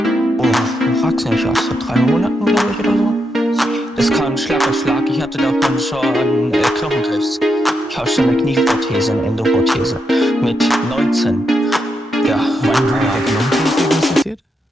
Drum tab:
CP |----x-------x---|----x-------x---|----x-------x---|----x-------x---|
SD |----------------|----------------|----------------|----------------|

CP |----x-------x---|----x-------x---|----x-----------|
SD |----------------|----------------|--------oooooooo|